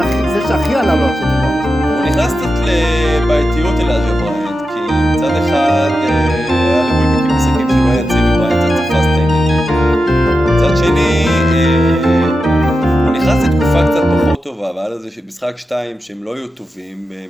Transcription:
<<
  \new Staff \with { instrumentName = "Pipe organ" } { \time 3/4 \key ees \major \tempo 4 = 75 << { ees''4 g''2 | f''2~ f''8 r8 | g''8 f''16 g''16 ees''16 f''16 g''16 aes''16 a''4 | bes''8 aes''8 g''8 f''16 aes''16 g''8 bes''16 aes''16 |
bes'8 c''8 d''8 bes'8 c''8 bes'8 | a'8 g'8 f'8 c''8 bes'4 | } \\ { g'16 f'16 ees'16 d'16 c'8 d'16 ees'16 c'16 d'16 ees'16 f'16 | d'16 ees'16 f'16 g'16 f'8 ees'16 d'16 f'16 ees'16 d'16 f'16 | ees'2 c'4~ | c'4 d'4 ees'4 |
f'2 e'4 | c'16 d'16 ees'16 c'4~ c'16 d'4 | } >> }
  \new Staff \with { instrumentName = "Pipe organ" } { \clef bass \time 3/4 \key ees \major <c, c>8 <d, d>8 <ees, ees>8 <c, c>8 <d, d>8 <c, c>8 | <bes,, bes,>2~ <bes,, bes,>8 r8 | <ees, ees>8 <f, f>8 <g, g>8 <ees, ees>8 <f, f>8 <ees, ees>8 | <d, d>8 <c, c>8 <bes,, bes,>8 <f, f>8 <ees, ees>4 |
<d, d>8 <c, c>16 <d, d>16 <bes,, bes,>16 <c, c>16 <d, d>16 <ees, ees>16 <e, e>4 | <f, f>8 <ees, ees>8 <d, d>8 <c, c>16 <ees, ees>16 <d, d>8 <f, f>16 <ees, ees>16 | }
>>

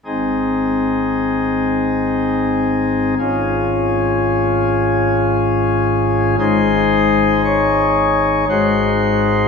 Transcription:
<<
  \new Staff \with { instrumentName = "Pipe organ" } { \time 3/4 \key aes \major \tempo 4 = 57 r2. | r2. | c''4 des''4 c''4 | }
  \new Staff \with { instrumentName = "Pipe organ" } { \time 3/4 \key aes \major <aes,, aes, c' ees' aes'>2. | <aes,, aes, des' f' aes'>2. | <aes,, aes, aes ees' aes'>2 <aes,, aes, aes ees' ges'>4 | }
>>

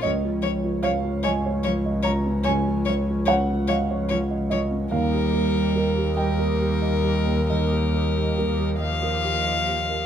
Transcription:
<<
  \new Staff \with { instrumentName = "Violin" } { \time 6/8 \key ees \dorian \tempo 4. = 48 des''8 des''8 des''8 des''8 des''8 des''8 | des''8 des''8 des''8 des''8 des''8 des''8 | bes'4. bes'4. | bes'4. f''4. | }
  \new Staff \with { instrumentName = "Felt piano" } { \time 6/8 \key ees \dorian << { ees''4 f''8 aes''4 bes''8 | aes''4 ges''8 f''4 ees''8 | f''4. g''4. | ees''2~ ees''8 r8 | } \\ { des,16 f'16 des''16 f'16 des''16 f'16 ees''16 des''16 f'16 ees''16 f'16 des'16 | des,16 f'16 des''16 f'16 des''16 f'16 ees''16 des''16 f'16 ees''16 f'16 des'16 | ees,16 g'16 bes'16 g'16 bes'16 g'16 ees''16 bes'16 g'16 ees''16 g'16 bes16 | ees,16 g'16 bes'16 g'16 bes'16 g'16 ees''16 bes'16 g'16 ees''16 g'16 bes16 | } >> }
  \new Staff \with { instrumentName = "Analog synth pad" } { \time 6/8 \key ees \dorian <f des' des''>2.~ | <f des' des''>2. | <bes g' ees''>2.~ | <bes g' ees''>2. | }
  \new Staff \with { instrumentName = "Cello" } { \clef bass \time 6/8 \key ees \dorian f8 f8 f8 f8 f8 f8 | f8 f8 f8 f8 f8 f8 | g4. g4. | g4. f4. | }
  \new Staff \with { instrumentName = "Double bass" } { \clef bass \time 6/8 \key ees \dorian des,2.~ | des,2. | ees,2.~ | ees,2. | }
>>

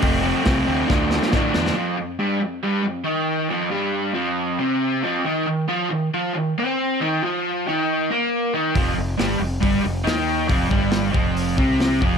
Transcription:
<<
  \new Staff \with { instrumentName = "Overdriven electric guitar" } { \clef bass \time 4/4 \key d \minor \tempo 4 = 138 <f, c f a c'>8 <f a c'>8 <c f a c'>8 <f a c'>8 <d f a d'>4 <d f a d'>8 <f a d'>8 | \key f \mixolydian <f, f>8 f,8 <g, g>8 f,8 <g, g>8 f,8 <ees ees'>4 | <f, f>8 <g, g>4 <f, f>4 <c c'>4 <f, f>8 | <ees ees'>8 ees8 <f f'>8 ees8 <f f'>8 ees8 <c' c''>4 |
<ees ees'>8 <f f'>4 <ees ees'>4 <bes bes'>4 <ees ees'>8 | <f, f>8 f,8 <g, g>8 f,8 <g, g>8 f,8 <ees ees'>4 | <f, f>8 <g, g>4 <f, f>4 <c c'>4 <f, f>8 | }
  \new Staff \with { instrumentName = "Fingered electric bass" } { \clef bass \time 4/4 \key d \minor f,,4 c,8 d,8 d,4 a,8 e,8 | \key f \mixolydian r1 | r1 | r1 |
r1 | f,,8 f,,8 g,,8 f,,8 g,,8 f,,8 ees,4 | f,,8 g,,4 f,,4 c,4 f,,8 | }
  \new DrumStaff \with { instrumentName = "Drums" } \drummode { \time 4/4 <hho bd>4 <hho bd sn>4 <bd sn>8 sn16 sn16 <bd sn>8 sn16 sn16 | r4 r4 r4 r4 | r4 r4 r4 r4 | r4 r4 r4 r4 |
r4 r4 r4 r4 | <hho bd>4 <hho sn>4 <hho bd>4 <hho sn>4 | <hho bd>8 bd8 <hho sn>8 bd8 hho8 bd8 <hho sn>8 bd8 | }
>>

